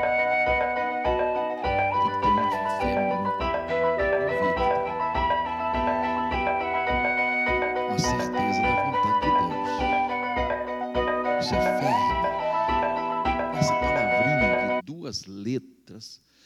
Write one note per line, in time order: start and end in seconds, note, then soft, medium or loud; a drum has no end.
0.00 1.60 B2 medium
0.00 0.17 B4 medium
0.00 0.18 D#5 medium
0.00 0.81 D#5 medium
0.00 0.18 F#5 medium
0.00 1.06 F#5 loud
0.00 bombo rim medium
0.18 0.46 D#4 medium
0.18 0.32 B4 medium
0.18 0.31 D#5 medium
0.18 0.30 F#5 medium
0.31 0.45 D#5 soft
0.31 0.46 F#5 medium
0.46 0.75 B4 medium
0.46 0.75 D#5 loud
0.46 0.76 F#5 medium
0.46 bombo low medium
0.61 bombo rim medium
0.76 1.05 D#4 medium
0.76 0.90 B4 medium
0.76 0.91 D#5 medium
0.76 0.89 F#5 medium
0.90 1.04 D#5 medium
0.90 1.05 F#5 medium
1.04 1.34 F#4 medium
1.04 1.33 B4 medium
1.04 1.56 D#5 medium
1.04 1.34 D#5 medium
1.04 1.35 F#5 medium
1.04 1.56 A5 medium
1.04 bombo low medium
1.19 bombo rim medium
1.35 1.63 D#4 medium
1.35 1.49 B4 medium
1.35 1.49 D#5 medium
1.35 1.49 F#5 medium
1.50 1.63 D#5 soft
1.50 1.63 F#5 medium
1.56 1.65 F#5 medium
1.56 1.63 A5 medium
1.62 3.36 G2 medium
1.62 1.93 G4 medium
1.62 1.92 B4 medium
1.62 1.94 D5 medium
1.62 1.92 D5 medium
1.62 1.92 G5 loud
1.62 1.91 G5 medium
1.62 1.93 B5 medium
1.62 bombo low medium
1.79 bombo rim medium
1.90 2.22 G3 medium
1.90 2.07 B4 medium
1.90 2.07 D5 medium
1.90 2.07 G5 medium
1.90 2.20 G5 medium
1.90 2.21 B5 medium
1.90 2.06 B5 medium
2.07 2.21 B4 soft
2.07 2.21 D5 soft
2.07 2.21 B5 medium
2.21 2.51 D4 medium
2.21 2.52 G4 medium
2.21 2.51 B4 medium
2.21 2.51 D5 medium
2.21 2.53 G5 medium
2.21 2.50 G5 medium
2.21 2.53 B5 medium
2.21 2.51 B5 medium
2.21 bombo low medium
2.38 bombo rim medium
2.51 2.80 G3 medium
2.51 2.65 B4 medium
2.51 2.65 D5 medium
2.51 2.82 E5 medium
2.51 2.66 G5 medium
2.51 2.81 A5 medium
2.51 2.64 B5 medium
2.65 2.80 B4 soft
2.65 2.80 D5 medium
2.65 2.80 B5 medium
2.79 3.10 B3 medium
2.79 3.10 G4 medium
2.79 3.09 B4 medium
2.79 3.10 D5 medium
2.79 3.09 D5 medium
2.79 3.09 G5 medium
2.79 3.08 G5 medium
2.79 3.09 B5 medium
2.79 bombo low medium
2.97 bombo rim medium
3.09 3.39 G3 medium
3.09 3.25 B4 medium
3.09 3.24 D5 medium
3.09 3.24 G5 medium
3.09 3.24 B5 medium
3.25 3.40 B4 medium
3.25 3.40 D5 medium
3.25 3.40 B5 medium
3.39 5.11 E2 medium
3.39 3.69 E4 loud
3.39 3.69 G4 medium
3.39 3.69 E5 medium
3.39 3.68 G5 medium
3.39 3.69 B5 loud
3.39 bombo rim soft
3.39 bombo low medium
3.54 bombo rim medium
3.68 3.97 E3 medium
3.68 3.83 E4 medium
3.68 3.99 B4 medium
3.68 3.99 E5 loud
3.68 3.82 E5 medium
3.68 3.84 G5 medium
3.68 3.82 B5 medium
3.83 3.98 E4 soft
3.83 3.98 E5 medium
3.83 3.98 B5 medium
3.98 4.27 B3 medium
3.98 4.27 E4 medium
3.98 4.30 G4 medium
3.98 4.28 G4 medium
3.98 4.29 D5 loud
3.98 4.28 E5 medium
3.98 4.26 G5 medium
3.98 4.28 B5 medium
3.98 bombo rim soft
3.98 bombo low medium
4.13 bombo rim medium
4.27 4.56 E3 medium
4.27 4.42 E4 medium
4.27 4.57 B4 medium
4.27 4.57 E5 loud
4.27 4.42 E5 medium
4.27 4.42 G5 medium
4.27 4.41 B5 medium
4.42 4.56 E4 soft
4.42 4.56 E5 soft
4.42 4.56 B5 medium
4.42 bombo rim soft
4.56 4.85 G3 medium
4.56 4.84 E4 medium
4.56 4.85 G4 medium
4.56 4.98 B4 medium
4.56 4.85 E5 medium
4.56 4.84 G5 medium
4.56 4.89 G5 medium
4.56 4.85 B5 medium
4.56 bombo low medium
4.71 bombo rim medium
4.85 5.14 E3 medium
4.85 5.00 E4 medium
4.85 4.99 E5 medium
4.85 5.00 G5 medium
4.85 5.18 A5 loud
4.85 4.98 B5 medium
5.00 5.14 E4 soft
5.00 5.14 E5 soft
5.00 5.14 B5 medium
5.14 6.86 E2 medium
5.14 5.44 E4 medium
5.14 5.44 G4 medium
5.14 5.44 E5 medium
5.14 5.43 G5 medium
5.14 5.44 B5 medium
5.14 5.47 B5 loud
5.14 bombo low medium
5.30 bombo rim medium
5.45 5.59 E4 medium
5.45 5.58 E5 medium
5.45 5.59 G5 medium
5.45 6.35 A5 loud
5.45 5.58 B5 medium
5.59 5.73 E4 soft
5.59 5.73 E5 medium
5.59 5.73 B5 medium
5.73 6.30 B3 medium
5.73 6.29 E4 soft
5.73 6.02 E4 medium
5.73 6.02 G4 medium
5.73 6.30 G4 medium
5.73 6.02 E5 medium
5.73 6.01 G5 medium
5.73 6.03 B5 medium
5.73 bombo low medium
5.87 bombo rim medium
6.03 6.17 E4 medium
6.03 6.17 E5 medium
6.03 6.17 G5 medium
6.03 6.15 B5 medium
6.17 6.30 E4 soft
6.17 6.30 E5 medium
6.17 6.31 B5 medium
6.31 6.88 B3 medium
6.31 6.59 E4 medium
6.31 6.88 E4 soft
6.31 6.60 G4 medium
6.31 6.88 G4 medium
6.31 6.59 E5 medium
6.31 6.58 G5 medium
6.31 6.63 G5 loud
6.31 6.59 B5 medium
6.31 bombo low medium
6.47 bombo rim medium
6.59 6.74 E4 medium
6.59 6.73 E5 medium
6.59 8.06 F#5 loud
6.59 6.74 G5 medium
6.59 6.72 B5 medium
6.74 6.86 E4 soft
6.74 6.87 E5 medium
6.74 6.89 B5 medium
6.86 7.16 B4 medium
6.86 7.16 D#5 medium
6.86 7.17 F#5 medium
6.86 bombo low medium
6.91 8.60 B2 medium
7.05 bombo rim medium
7.17 7.32 B4 medium
7.17 7.31 D#5 medium
7.17 7.29 F#5 medium
7.31 7.45 D#5 medium
7.31 7.46 F#5 medium
7.46 8.04 B3 medium
7.46 8.04 D#4 soft
7.46 8.04 F#4 medium
7.46 7.74 B4 medium
7.46 7.75 D#5 medium
7.46 7.75 F#5 loud
7.46 bombo low medium
7.62 bombo rim medium
7.75 7.90 B4 medium
7.75 7.89 D#5 medium
7.75 7.88 F#5 medium
7.90 8.03 D#5 soft
7.90 8.04 F#5 medium
8.04 8.62 F#3 medium
8.04 8.62 B3 medium
8.04 8.62 D#4 soft
8.04 8.32 B4 medium
8.04 8.33 D#5 medium
8.04 8.33 F#5 medium
8.04 8.13 A5 loud
8.04 bombo low medium
8.19 bombo rim medium
8.33 8.48 B4 medium
8.33 8.49 D#5 medium
8.33 8.47 F#5 medium
8.33 8.89 G5 loud
8.48 8.63 D#5 soft
8.48 8.63 F#5 medium
8.63 10.33 G2 medium
8.63 8.92 G4 medium
8.63 8.92 B4 medium
8.63 8.92 D5 medium
8.63 8.91 G5 medium
8.63 8.92 B5 medium
8.63 bombo low medium
8.78 bombo rim medium
8.92 9.07 B4 medium
8.92 9.06 D5 medium
8.92 9.07 G5 medium
8.92 9.19 B5 loud
8.92 9.06 B5 medium
9.07 9.21 B4 soft
9.07 9.21 D5 medium
9.07 9.21 B5 medium
9.21 9.78 B3 medium
9.21 9.78 D4 medium
9.21 9.50 G4 medium
9.21 9.78 G4 medium
9.21 9.50 B4 loud
9.21 9.50 D5 medium
9.21 9.49 G5 medium
9.21 9.48 B5 loud
9.21 9.51 B5 loud
9.21 bombo low medium
9.35 bombo rim medium
9.49 9.65 B4 medium
9.49 9.65 D5 medium
9.49 9.65 G5 medium
9.49 9.80 A5 medium
9.49 9.64 B5 medium
9.65 9.79 B4 soft
9.65 9.79 D5 medium
9.65 9.79 B5 medium
9.78 10.35 B3 medium
9.78 10.36 D4 soft
9.78 10.08 G4 medium
9.78 10.36 G4 medium
9.78 10.07 B4 medium
9.78 10.08 D5 medium
9.78 10.08 G5 medium
9.78 10.07 G5 medium
9.78 10.08 B5 medium
9.78 bombo low medium
9.93 bombo rim medium
10.08 10.22 B4 medium
10.08 10.22 D5 medium
10.08 10.62 F#5 medium
10.08 10.22 G5 medium
10.08 10.21 B5 medium
10.23 10.35 B4 soft
10.23 10.36 D5 soft
10.23 10.37 B5 medium
10.36 12.06 B2 medium
10.36 10.65 B4 medium
10.36 10.65 D#5 medium
10.36 10.66 F#5 medium
10.36 bombo low medium
10.50 bombo rim medium
10.65 10.80 B4 medium
10.65 10.81 D#5 medium
10.65 10.80 F#5 medium
10.65 bombo rim soft
10.81 10.94 D#5 soft
10.81 10.95 F#5 medium
10.94 11.50 B3 medium
10.94 11.50 D#4 soft
10.94 11.50 F#4 medium
10.94 11.23 B4 medium
10.94 11.21 B4 medium
10.94 11.21 D#5 medium
10.94 11.23 D#5 medium
10.94 11.24 F#5 medium
10.94 bombo rim soft
10.94 bombo low medium
11.08 bombo rim medium
11.24 11.38 B4 medium
11.24 11.44 D5 medium
11.24 11.38 D#5 medium
11.24 11.44 F#5 medium
11.24 11.37 F#5 medium
11.38 11.52 D#5 soft
11.38 11.52 F#5 medium
11.45 11.55 F#5 medium
11.45 11.53 A5 medium
11.52 12.08 F#3 medium
11.52 12.08 B3 medium
11.52 12.08 D#4 soft
11.52 11.80 B4 medium
11.52 11.80 D#5 medium
11.52 11.84 D#5 medium
11.52 11.82 F#5 loud
11.52 11.81 F#5 medium
11.52 bombo low medium
11.66 bombo rim medium
11.80 11.95 B4 medium
11.80 11.95 D#5 medium
11.80 11.94 F#5 medium
11.80 12.32 G5 loud
11.80 12.30 B5 loud
11.80 bombo rim soft
11.95 12.09 D#5 soft
11.95 12.09 F#5 medium
12.09 13.78 E3 medium
12.09 12.38 E4 medium
12.09 12.38 G4 medium
12.09 12.38 E5 medium
12.09 12.37 G5 medium
12.09 12.38 B5 medium
12.09 bombo low medium
12.24 bombo rim medium
12.30 12.42 G5 medium
12.30 12.40 B5 medium
12.38 12.53 E4 medium
12.38 12.57 D#5 medium
12.38 12.52 E5 medium
12.38 12.53 G5 medium
12.38 13.24 A5 loud
12.38 12.51 B5 medium
12.52 12.67 E4 soft
12.52 12.67 E5 medium
12.52 12.67 B5 medium
12.57 13.25 E5 medium
12.67 13.23 B3 medium
12.67 13.23 E4 soft
12.67 12.95 E4 medium
12.67 12.96 G4 medium
12.67 13.23 G4 medium
12.67 12.96 E5 medium
12.67 12.94 G5 medium
12.67 12.96 B5 medium
12.67 bombo low medium
12.83 bombo rim medium
12.96 13.10 E4 medium
12.96 13.10 E5 medium
12.96 13.10 G5 medium
12.96 13.09 B5 medium
13.10 13.24 E4 soft
13.10 13.24 E5 medium
13.10 13.24 B5 medium
13.24 13.80 B3 medium
13.24 13.52 E4 medium
13.24 13.80 E4 soft
13.24 13.53 G4 medium
13.24 13.80 G4 medium
13.24 13.52 E5 medium
13.24 13.33 E5 medium
13.24 13.31 G5 loud
13.24 13.51 G5 medium
13.24 13.52 B5 medium
13.24 bombo low medium
13.39 bombo rim medium
13.52 13.67 E4 medium
13.52 14.81 D#5 loud
13.52 13.67 E5 medium
13.52 14.81 F#5 loud
13.52 13.67 G5 medium
13.52 13.66 B5 medium
13.67 13.81 E4 soft
13.67 13.82 E5 soft
13.67 13.82 B5 medium
13.81 14.81 B2 medium
13.81 14.09 B4 medium
13.81 14.10 D#5 medium
13.81 14.10 F#5 medium
13.81 bombo low medium
13.96 bombo rim medium
14.11 14.25 B4 medium
14.11 14.25 D#5 medium
14.11 14.24 F#5 medium
14.25 14.39 D#5 medium
14.25 14.39 F#5 medium
14.38 14.81 B3 medium
14.38 14.81 D#4 soft
14.38 14.81 F#4 medium
14.38 14.67 B4 medium
14.38 14.68 D#5 loud
14.38 14.69 F#5 medium
14.38 bombo low medium
14.53 bombo rim medium
14.68 14.81 B4 medium
14.68 14.81 D#5 medium
14.68 14.81 F#5 medium